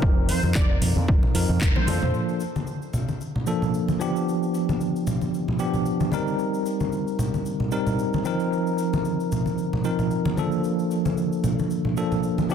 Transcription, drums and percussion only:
0.02 kick loud
0.29 open hi-hat loud
0.43 high conga medium
0.55 kick loud
0.55 clap loud
0.82 open hi-hat loud
0.82 low conga loud
0.97 high conga medium
1.08 kick loud
1.23 low conga medium
1.35 open hi-hat loud
1.49 low conga medium
1.61 kick loud
1.61 clap loud
1.76 high tom medium
1.76 high conga medium
1.87 open hi-hat loud
1.87 mid tom medium
1.87 high conga medium
2.03 mid tom medium
2.14 cabasa soft
2.29 cabasa soft
2.40 cabasa medium
2.56 high conga medium
2.56 cabasa soft
2.67 cabasa soft
2.82 cabasa soft
2.93 low conga medium
2.93 cabasa medium
3.08 high conga medium
3.08 cabasa soft
3.21 cabasa soft
3.36 low conga medium
3.46 cabasa medium
3.62 low conga medium
3.62 cabasa soft
3.74 cabasa soft
3.88 high conga medium
3.88 cabasa soft
4.01 cabasa medium
4.16 cabasa soft
4.29 cabasa soft
4.43 cabasa soft
4.54 cabasa medium
4.69 high conga medium
4.69 cabasa soft
4.81 cabasa soft
4.96 cabasa soft
5.07 low conga medium
5.07 cabasa medium
5.21 high conga medium
5.21 cabasa soft
5.34 cabasa soft
5.48 low conga medium
5.59 cabasa medium
5.74 low conga medium
5.74 cabasa soft
5.86 cabasa soft
6.00 high conga medium
6.00 cabasa soft
6.12 high conga medium
6.12 cabasa medium
6.27 cabasa soft
6.39 cabasa soft
6.54 cabasa soft
6.66 cabasa medium
6.80 high conga medium
6.80 cabasa soft
6.92 cabasa soft
7.08 cabasa soft
7.19 low conga medium
7.19 cabasa medium
7.34 high conga medium
7.34 cabasa soft
7.46 cabasa soft
7.60 low conga medium
7.72 cabasa medium
7.87 low conga medium
7.87 cabasa soft
7.99 cabasa soft
8.13 high conga medium
8.13 cabasa soft
8.25 cabasa medium
8.40 cabasa soft
8.53 cabasa soft
8.67 cabasa soft
8.78 cabasa medium
8.93 high conga medium
8.93 cabasa soft
9.05 cabasa soft
9.20 cabasa soft
9.32 low conga medium
9.32 cabasa medium
9.46 high conga medium
9.46 cabasa soft
9.58 cabasa soft
9.73 low conga medium
9.84 cabasa medium
9.99 low conga medium
9.99 cabasa soft
10.11 cabasa soft
10.25 high conga medium
10.25 cabasa soft
10.37 high conga medium
10.37 cabasa medium
10.52 cabasa soft
10.64 cabasa soft
10.79 cabasa soft
10.91 cabasa medium
11.05 high conga medium
11.05 cabasa soft
11.17 cabasa soft
11.33 cabasa soft
11.44 low conga medium
11.44 cabasa medium
11.59 high conga medium
11.59 cabasa soft
11.70 cabasa soft
11.85 low conga medium
11.97 cabasa medium
12.12 low conga medium
12.12 cabasa soft
12.23 cabasa soft
12.38 high conga medium
12.38 cabasa soft
12.50 cabasa medium

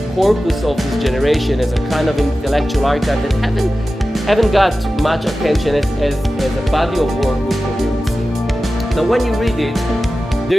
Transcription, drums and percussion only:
0.22 closed hi-hat medium
0.50 kick medium
0.50 closed hi-hat medium
0.78 snare loud
0.78 closed hi-hat medium
1.06 kick medium
1.06 closed hi-hat medium
1.20 closed hi-hat soft
1.34 kick loud
1.34 closed hi-hat medium
1.62 closed hi-hat medium
1.77 kick medium
1.90 snare medium
1.90 closed hi-hat medium
2.18 kick medium
2.18 closed hi-hat medium
2.47 closed hi-hat medium
2.74 kick medium
2.74 closed hi-hat medium
3.02 snare loud
3.02 closed hi-hat medium
3.31 kick loud
3.31 closed hi-hat medium
3.59 closed hi-hat medium
3.87 closed hi-hat medium
4.01 kick medium
4.15 snare medium
4.15 closed hi-hat medium
4.43 kick medium
4.43 closed hi-hat medium
4.71 closed hi-hat medium
4.99 kick medium
4.99 closed hi-hat medium
5.27 snare loud
5.27 closed hi-hat medium
5.55 kick medium
5.55 closed hi-hat medium
5.83 kick loud
5.83 closed hi-hat medium
6.11 closed hi-hat medium
6.25 kick medium
6.39 snare medium
6.39 closed hi-hat medium
6.67 kick medium
6.67 closed hi-hat medium
6.95 closed hi-hat medium
7.09 closed hi-hat soft
7.23 kick medium
7.23 closed hi-hat medium
7.51 snare loud
7.51 closed hi-hat medium
7.79 closed hi-hat medium
8.07 kick loud
8.07 closed hi-hat medium
8.35 closed hi-hat medium
8.50 kick medium
8.63 snare loud
8.63 closed hi-hat medium
8.92 kick medium
8.92 closed hi-hat medium
9.20 closed hi-hat medium
9.34 closed hi-hat soft
9.47 kick medium
9.47 closed hi-hat medium
9.75 snare loud
9.75 closed hi-hat medium
10.04 kick loud
10.04 closed hi-hat medium
10.32 kick loud
10.32 closed hi-hat medium

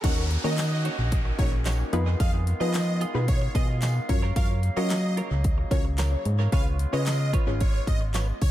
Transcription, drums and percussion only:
0.04 kick loud
0.04 closed hi-hat loud
0.04 crash loud
0.31 closed hi-hat medium
0.58 snare medium
0.58 clap loud
0.58 closed hi-hat medium
0.58 tambourine medium
0.85 closed hi-hat medium
1.12 kick medium
1.12 closed hi-hat loud
1.39 kick loud
1.39 closed hi-hat medium
1.66 snare medium
1.66 clap loud
1.66 closed hi-hat loud
1.66 tambourine medium
1.93 closed hi-hat medium
2.20 kick loud
2.20 closed hi-hat medium
2.47 closed hi-hat medium
2.74 snare medium
2.74 clap loud
2.74 closed hi-hat medium
2.74 tambourine medium
3.01 closed hi-hat medium
3.28 kick medium
3.28 closed hi-hat loud
3.55 kick medium
3.55 closed hi-hat medium
3.82 snare medium
3.82 clap loud
3.82 closed hi-hat loud
3.82 tambourine medium
4.09 kick medium
4.09 closed hi-hat medium
4.36 kick loud
4.36 closed hi-hat loud
4.63 closed hi-hat medium
4.90 snare medium
4.90 clap loud
4.90 closed hi-hat medium
4.90 tambourine medium
5.17 closed hi-hat medium
5.44 kick medium
5.44 closed hi-hat medium
5.71 kick loud
5.71 closed hi-hat medium
5.98 snare medium
5.98 clap loud
5.98 closed hi-hat loud
5.98 tambourine medium
6.25 closed hi-hat medium
6.52 kick loud
6.52 closed hi-hat loud
6.79 closed hi-hat medium
7.06 snare medium
7.06 clap loud
7.06 closed hi-hat medium
7.06 tambourine medium
7.33 kick loud
7.33 closed hi-hat medium
7.61 kick medium
7.61 closed hi-hat loud
7.87 kick medium
7.87 closed hi-hat medium
8.14 snare medium
8.14 clap loud
8.14 closed hi-hat loud
8.14 tambourine medium
8.42 kick medium
8.42 open hi-hat medium

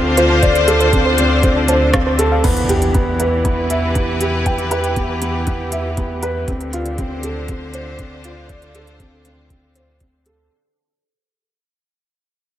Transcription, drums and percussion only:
0.17 closed hi-hat medium
0.43 kick loud
0.43 closed hi-hat soft
0.55 closed hi-hat soft
0.68 closed hi-hat medium
0.81 closed hi-hat soft
0.93 kick loud
0.93 closed hi-hat soft
1.18 closed hi-hat medium
1.43 kick loud
1.43 closed hi-hat soft
1.68 closed hi-hat medium
1.94 kick loud
1.94 cross-stick medium
1.94 closed hi-hat soft
2.19 closed hi-hat medium
2.44 kick medium
2.44 closed hi-hat soft
2.44 crash medium
2.57 closed hi-hat soft
2.69 closed hi-hat medium
2.82 closed hi-hat soft
2.94 kick loud
2.94 closed hi-hat soft
3.20 closed hi-hat medium
3.45 kick medium
3.45 closed hi-hat soft
3.70 closed hi-hat medium
3.95 kick medium
3.95 closed hi-hat soft
4.21 closed hi-hat medium
4.46 kick medium
4.46 closed hi-hat soft
4.58 closed hi-hat soft
4.71 closed hi-hat medium
4.84 closed hi-hat soft
4.96 kick loud
4.96 closed hi-hat soft
5.22 closed hi-hat medium
5.47 kick medium
5.47 closed hi-hat soft
5.72 closed hi-hat medium
5.97 kick medium
5.97 closed hi-hat soft
6.23 closed hi-hat medium
6.48 kick loud
6.48 closed hi-hat soft
6.61 closed hi-hat soft
6.73 closed hi-hat medium
6.86 closed hi-hat soft
6.98 kick medium
6.98 closed hi-hat soft
7.23 closed hi-hat medium
7.48 kick medium
7.48 closed hi-hat soft
7.74 closed hi-hat medium
7.99 kick medium
7.99 closed hi-hat soft
8.24 closed hi-hat medium
8.49 kick medium
8.49 closed hi-hat soft
8.62 closed hi-hat soft
8.75 closed hi-hat medium
8.87 closed hi-hat soft
9.00 kick medium
9.00 closed hi-hat soft
9.25 closed hi-hat soft
9.50 kick medium
9.50 closed hi-hat soft
9.75 closed hi-hat medium
10.00 kick medium
10.00 closed hi-hat soft
10.26 closed hi-hat soft

